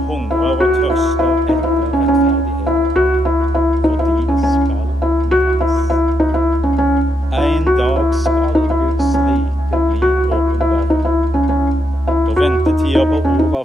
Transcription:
Already playing: C#2
0.31 E4
0.60 F#4
0.90 E4
1.19 E4
1.49 D#4
1.64 E4
1.93 C#4
2.08 C#4
2.67 E4
2.95 C#2 F#4
3.25 E4
3.55 E4
3.84 D#4
3.99 E4
4.28 C#4
4.43 C#4
5.02 E4
5.31 F#4
5.61 E4
5.90 E4
6.20 D#4
6.34 E4
6.63 C#4
6.78 C#4
7.37 E4
7.67 F#4
7.96 E4
8.26 E4
8.55 D#4
8.70 E4
8.99 C#4
9.14 C#4
9.73 E4
10.02 F#4
10.31 E4
10.61 E4
10.90 D#4
11.05 E4
11.34 C#4
11.49 C#4
12.08 E4
12.36 D#2 F#4
12.66 D#4
12.95 D#4
13.24 C#4
13.39 D#4

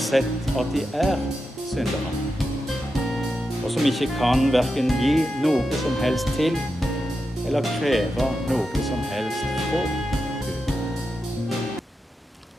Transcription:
Already playing: A#2 A#3 C#4 C5
0.20 A#1 D#4, closed hi-hat
0.47 A#2 A#3 C#4 D#5, kick, closed hi-hat
0.76 G#2, closed hi-hat
1.02 C#2 C#3 G#3 C#4 F4 C5, kick, closed hi-hat
1.31 closed hi-hat
1.57 F4, closed hi-hat
1.71 C2 G#3 C#4 F4 G#4
1.86 snare, closed hi-hat
2.12 C#2 D#4, closed hi-hat
2.28 G#1
2.39 C#3 G#3 C#4 F4 G#4, kick, closed hi-hat
2.67 C2 C5, snare, closed hi-hat
2.82 C#2
2.94 A#1 A#2 A#3 C#4 A#4 C5, kick, closed hi-hat
3.23 closed hi-hat
3.50 F4, snare, closed hi-hat
3.65 A#2 A#3 C#4 C#5
3.77 G4, snare, closed hi-hat
4.05 A#1 D#4, closed hi-hat
4.09 F4
4.33 A#2 A#3 C#4 F4 C5, kick, closed hi-hat
4.62 C2 G4, closed hi-hat
4.88 C#2 C#3 G#3 C#4 F4 G#4 C5, kick, closed hi-hat
5.17 closed hi-hat
5.43 F4 C#5, closed hi-hat
5.56 C2 G#3 C#4 F4 C5
5.71 C5, snare, closed hi-hat
5.99 C#2 D#4, closed hi-hat
6.13 G#1
6.26 C#3 G#3 C#4 F4 C5, kick, snare, closed hi-hat
6.54 C2 G#4, closed hi-hat
6.68 F2
6.81 A#1 A#2 A#3 C#4 A#4 C5, kick, closed hi-hat
7.10 closed hi-hat
7.36 F4, closed hi-hat
7.50 A#2 A#3 C#4 D#5
7.64 F5, snare, closed hi-hat
7.92 A#1 D#4 D#5, closed hi-hat
8.18 A#2 A#3 C#4 C5 C#5, kick, closed hi-hat
8.47 A#1 A#4, closed hi-hat
8.74 C#2 C#3 G#3 C#4 F4 G#4 C5, kick, closed hi-hat
9.03 closed hi-hat
9.29 F4, snare, closed hi-hat
9.42 C2 G#3 C#4 F4 C5
9.58 snare, closed hi-hat
9.84 C#2 D#4, closed hi-hat
9.99 G#1
10.11 C#3 G#3 C#4 F4 C5, kick, closed hi-hat
10.41 C2 C5, closed hi-hat
10.54 C2
10.66 A#1 A#2 A#3 C#4 A#4 C5, kick, closed hi-hat
10.96 closed hi-hat
11.22 F4, closed hi-hat
11.35 A#2 A#3 C#4 C5
11.48 G4, snare, closed hi-hat

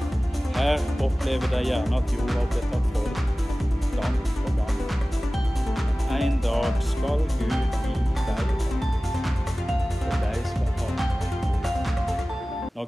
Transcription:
Already playing: D3 A3 C4 F4
0.01 D2 D4, open hi-hat, shaker
0.12 A4, kick, closed hi-hat, shaker
0.23 D2 F4, closed hi-hat, shaker
0.34 D2 D4, open hi-hat, shaker
0.45 D2 C4, closed hi-hat, shaker
0.56 A3, kick, clap, closed hi-hat, shaker
0.66 D2 A4, closed hi-hat, shaker
0.77 D2 F4, open hi-hat, shaker
0.88 D2 D4, closed hi-hat, shaker
0.98 A4, kick, closed hi-hat, shaker
1.10 D2 F4, closed hi-hat, shaker
1.21 D2 D4, cross-stick, clap, open hi-hat, shaker
1.32 C2 C4, open hi-hat, shaker
1.43 A3, kick, clap, closed hi-hat, shaker
1.53 D2 A4, cross-stick, closed hi-hat, shaker
1.64 D2 F4, open hi-hat, shaker
1.75 D2 D4, closed hi-hat, shaker
1.86 G3 B3 E4 G4, kick, closed hi-hat, shaker
1.97 G1 E4, closed hi-hat, shaker
2.08 G1 D4, open hi-hat, shaker
2.19 G1 B3, closed hi-hat, shaker
2.30 G3, kick, clap, closed hi-hat, shaker
2.40 G1 G4, closed hi-hat, shaker
2.51 G1 E4, cross-stick, open hi-hat, shaker
2.62 G1 D4, closed hi-hat, shaker
2.73 G4, kick, closed hi-hat, shaker
2.84 G1 E4, closed hi-hat, shaker
2.95 G1 D4, open hi-hat, shaker
3.06 E1 B3, closed hi-hat, shaker
3.16 G3, kick, clap, closed hi-hat, shaker
3.27 G1 G4, closed hi-hat, shaker
3.38 G1 E4, open hi-hat, shaker
3.49 G1 D4, open hi-hat, shaker
3.60 G4, kick, closed hi-hat, shaker
3.71 G1 E4, closed hi-hat, shaker
3.82 G1 D4, open hi-hat, shaker
3.92 G1 B3, closed hi-hat, shaker
4.03 G3, kick, clap, closed hi-hat, shaker
4.14 G1 G4, closed hi-hat, shaker
4.25 G1 E4, open hi-hat, shaker
4.36 G1 D4, closed hi-hat, shaker
4.47 G4, kick, closed hi-hat, shaker
4.58 G1 E4, closed hi-hat, shaker
4.68 G1 D4, cross-stick, clap, open hi-hat, shaker
4.80 E1 B3, open hi-hat, shaker
4.90 G3, kick, clap, closed hi-hat, shaker
5.01 G1 G4, cross-stick, closed hi-hat, shaker
5.12 G1 E4, open hi-hat, shaker
5.23 G1 D4, cross-stick, closed hi-hat, shaker
5.33 C3 A3 G4 G5, kick, closed hi-hat, shaker
5.45 A1 E4, closed hi-hat, shaker
5.56 A1 C4, open hi-hat, shaker
5.66 A1 A3, closed hi-hat, shaker
5.77 G3, kick, clap, closed hi-hat, shaker
5.88 A1 G4, closed hi-hat, shaker
5.99 A1 E4, open hi-hat, shaker
6.09 A1 C4, closed hi-hat, shaker
6.21 G4 E5, kick, closed hi-hat, shaker
6.32 A1 E4, closed hi-hat, shaker
6.43 A1 C4, open hi-hat, shaker
6.53 G1 A3, closed hi-hat, shaker
6.64 G3, kick, clap, closed hi-hat, shaker
6.75 A1 G4, closed hi-hat, shaker
6.86 A1 E4, open hi-hat, shaker
6.96 A1 C4, open hi-hat, shaker
7.08 G4, kick, closed hi-hat, shaker
7.19 A1 E4, closed hi-hat, shaker
7.29 A1 C4, open hi-hat, shaker
7.40 A1 A3, closed hi-hat, shaker
7.51 G3 G5, kick, clap, closed hi-hat, shaker
7.62 A1 G4, closed hi-hat, shaker
7.72 A1 E4, cross-stick, open hi-hat, shaker
7.83 A1 C4, closed hi-hat, shaker
7.95 G4, kick, closed hi-hat, shaker
8.06 A1 E4, closed hi-hat, shaker
8.16 A1 C4 A5, cross-stick, clap, open hi-hat, shaker
8.27 G1 A3, open hi-hat, shaker
8.38 G3, kick, clap, closed hi-hat, shaker
8.49 A1 G4, cross-stick, closed hi-hat, shaker
8.60 A1 E4, open hi-hat, shaker
8.71 A1 C4, closed hi-hat, shaker
8.82 F3 F4 C5 A5, kick, closed hi-hat, shaker
8.92 F2 A4, closed hi-hat, shaker
9.03 F2 F4, open hi-hat, shaker
9.14 F2 C4, closed hi-hat, shaker
9.25 A3, kick, clap, closed hi-hat, shaker
9.36 F2 C5, closed hi-hat, shaker
9.47 F2 A4, cross-stick, open hi-hat, shaker
9.57 F2 F4, closed hi-hat, shaker
9.69 C5 F5, kick, closed hi-hat, shaker
9.80 F2 A4, closed hi-hat, shaker
9.90 F2 F4, open hi-hat, shaker
10.01 C2 C4, closed hi-hat, shaker
10.12 A3, kick, clap, closed hi-hat, shaker
10.22 F2 C5, closed hi-hat, shaker
10.34 F2 A4, open hi-hat, shaker
10.45 F2 F4, open hi-hat, shaker
10.56 C5, kick, closed hi-hat, shaker
10.66 F2 A4, closed hi-hat, shaker
10.77 F2 F4, open hi-hat, shaker
10.88 F2 C4, closed hi-hat, shaker
10.99 A3 G5, kick, clap, closed hi-hat, shaker
11.10 F2 C5, closed hi-hat, shaker
11.21 F2 A4, open hi-hat, shaker
11.32 F2 F4, closed hi-hat, shaker
11.43 C5, kick, closed hi-hat, shaker
11.53 F2 A4, closed hi-hat, shaker
11.64 F2 F4 F5, cross-stick, clap, open hi-hat, shaker
11.75 C2 C4, open hi-hat, shaker
11.86 A3, kick, clap, closed hi-hat, shaker
11.97 F2 C5, cross-stick, closed hi-hat, shaker
12.08 F2 A4, open hi-hat, shaker
12.19 C2 F4, cross-stick, closed hi-hat, shaker
12.29 C3 A3 D4 F4 A4 A5, impact
12.40 F4
12.51 D4
12.62 C4

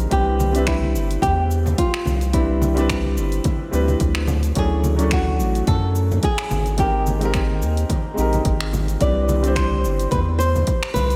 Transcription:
Already playing: G#3 C4 D#4 G4 A#4
0.10 C2 G3 C4 D4 E4 G4 B4, kick, closed hi-hat, cabasa
0.40 high conga, cabasa
0.51 G3 C4 D4, closed hi-hat
0.55 B4 E5, cabasa
0.67 E4, finger snap, kick, closed hi-hat, cabasa
0.82 high conga
0.95 G1, cabasa
1.11 closed hi-hat, cabasa
1.22 E2 G4, kick, closed hi-hat, high conga, cabasa
1.51 cabasa
1.66 high conga, low conga, cabasa
1.78 F4, kick, closed hi-hat, cabasa
1.94 finger snap
2.05 C2, high conga, low conga, cabasa
2.21 closed hi-hat, cabasa
2.33 G3 C4 D4 E4 B4, kick, closed hi-hat, cabasa
2.62 high conga, cabasa
2.74 G3 C4 D4, closed hi-hat, cabasa
2.79 E4 B4
2.90 finger snap, kick, closed hi-hat, cabasa
3.04 high conga
3.17 G1, cabasa
3.32 closed hi-hat, cabasa
3.44 kick, closed hi-hat, high conga, cabasa
3.71 D2 G3 C4 D4 E4 B4, cabasa
3.88 high conga, low conga, cabasa
4.00 D2, kick, closed hi-hat, cabasa
4.15 finger snap
4.27 high conga, low conga, cabasa
4.43 closed hi-hat, cabasa
4.55 D2 F#3 A3 C#4 D4 E4 G#4, kick, closed hi-hat, cabasa
4.84 high conga, cabasa
4.96 F#3 C#4 D4, closed hi-hat, cabasa
5.01 A3 E4
5.11 F#4, finger snap, kick, closed hi-hat, cabasa
5.27 high conga
5.39 A1, cabasa
5.55 closed hi-hat, cabasa
5.67 F#2 A4, kick, closed hi-hat, high conga, cabasa
5.95 cabasa
6.11 high conga, low conga, cabasa
6.23 G#4, kick, closed hi-hat, cabasa
6.38 finger snap
6.51 G#1, high conga, low conga, cabasa
6.66 closed hi-hat, cabasa
6.77 G#3 C4 D#4 G4 A#4, kick, closed hi-hat, cabasa
7.06 high conga, cabasa
7.19 G#3 C4 D#4, closed hi-hat, cabasa
7.24 G4 A#4
7.34 finger snap, kick, closed hi-hat, cabasa
7.50 high conga
7.62 D#2, cabasa
7.77 closed hi-hat, cabasa
7.89 kick, closed hi-hat, high conga, cabasa
8.14 A#1 G#3 C4 D#4, cabasa
8.19 G4 A#4
8.33 closed hi-hat, high conga, low conga, cabasa
8.45 G#1, kick, closed hi-hat, cabasa
8.61 finger snap
8.73 high conga, low conga, cabasa
8.88 closed hi-hat, cabasa
9.00 C2 G3 C4 D4 E4 B4 D5, kick, closed hi-hat, cabasa
9.29 high conga, cabasa
9.41 G3 C4 D4, closed hi-hat, cabasa
9.46 E4 C5
9.56 C5, finger snap, kick, closed hi-hat, cabasa
9.72 high conga
9.85 G1, cabasa
9.99 closed hi-hat, cabasa
10.11 E2 B4, kick, closed hi-hat, high conga, cabasa
10.39 C5, cabasa
10.55 high conga, low conga, cabasa
10.67 kick, closed hi-hat, cabasa
10.83 finger snap
10.94 C2 B4, high conga, low conga, cabasa
11.10 closed hi-hat, cabasa

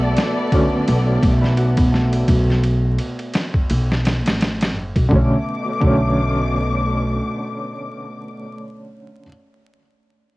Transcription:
Already playing: B1 A3 B3 D4 F#4 A4 D5 F#5
0.02 D5
0.16 A3, snare, ride
0.37 B4
0.52 D3 F#3 A3 C#4 F#4, kick, ride
0.72 B3
0.87 B1 A3, ride
1.07 D5
1.22 B1 A3, kick, ride
1.42 B4, snare
1.57 F#4, ride
1.77 B3, kick, ride
1.92 A3, snare
2.12 D5, ride
2.28 B1, kick, ride
2.50 snare
2.64 ride
2.99 ride
3.19 ride
3.34 snare, ride
3.54 kick
3.70 B1, ride
3.92 snare
4.05 snare, ride
4.26 A1, snare, ride
4.41 snare, ride
4.61 snare, ride
4.76 F#1
4.96 B1, kick, ride
5.08 B1 B2 D3 F#3 A3 D6, kick
5.13 A3 C#4
5.80 B1 D3 F#3 A3, kick
5.84 A3 C#4

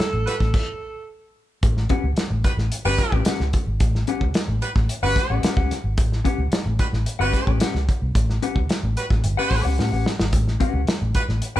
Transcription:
Already playing: A4
0.00 snare
0.13 A1
0.26 G3 F#4 B4, snare, closed hi-hat
0.40 A1, kick, snare
0.54 kick, crash
1.63 A1, kick, closed hi-hat
1.77 snare
1.89 C#4 G4 B4 F#5, kick, closed hi-hat
2.04 C#2
2.16 muted fingered electric bass stroke, snare, closed hi-hat
2.30 A1
2.44 G3 F#4 B4, kick, snare, closed hi-hat
2.57 A1, snare
2.72 closed hi-hat
2.85 G1 G3 C#4 F#4 G4 B4 G5
2.98 kick, snare, closed hi-hat
3.12 A1 C#4 G4 B4 G5, kick
3.25 C#4 G4 B4 F#5, snare, closed hi-hat
3.40 C#2, snare
3.53 kick, closed hi-hat
3.67 G#1
3.80 A1, kick, closed hi-hat
3.95 snare
4.07 C#4 G4 B4 F#5, closed hi-hat
4.21 C#2, kick
4.34 snare, closed hi-hat
4.48 A1
4.62 G3 F#4 B4, closed hi-hat
4.76 A1, kick, snare
4.89 closed hi-hat
5.03 G1 G3 C#4 F#4 G4 B4 F#5
5.16 kick, snare, closed hi-hat
5.30 A1 C#4 G4 B4 F#5
5.43 C#4 G4 B4 F#5, snare, closed hi-hat
5.57 C#2 C#4 G4 B4 F#5, kick
5.71 snare, closed hi-hat
5.84 G#1
5.98 A1, kick, closed hi-hat
6.12 snare
6.25 C#4 G4 B4 F#5, kick, closed hi-hat
6.38 C#2
6.52 snare, closed hi-hat
6.66 A1
6.79 G3 F#4 B4, kick, snare, closed hi-hat
6.93 A1, snare
7.06 closed hi-hat
7.19 G1 G3 C#4 F#4 G4 B4 G5
7.33 kick, snare, closed hi-hat
7.47 A1 C#4 G4 B4 G5, kick
7.60 C#4 G4 B4 F#5, snare, closed hi-hat
7.74 C#2, snare
7.89 kick, closed hi-hat
8.02 C2
8.15 A1, kick, closed hi-hat
8.30 snare
8.42 C#4 G4 B4 F#5, closed hi-hat
8.56 C#2, kick
8.69 muted fingered electric bass stroke, snare, closed hi-hat
8.83 A1
8.97 G3 F#4 B4, closed hi-hat
9.10 A1, kick, snare
9.24 G1, closed hi-hat
9.37 G3 C#4 F#4 G4 B4 F#5
9.51 A1, kick, snare, open hi-hat
9.65 C#2 C#4 G4 B4 F#5
9.79 A2 C#4 G4 B4 F#5, snare
9.92 A1 C#4 G4 B4 F#5
10.06 snare
10.20 G#1, snare
10.33 A1, kick, closed hi-hat
10.48 snare
10.60 C#4 G4 B4 F#5, kick, closed hi-hat
10.74 C#2
10.87 snare, closed hi-hat
11.02 A1
11.15 G3 F#4 B4, kick, snare, closed hi-hat
11.28 A1, snare
11.42 closed hi-hat
11.56 G1 G3 C#4 F#4 G4 B4 G5

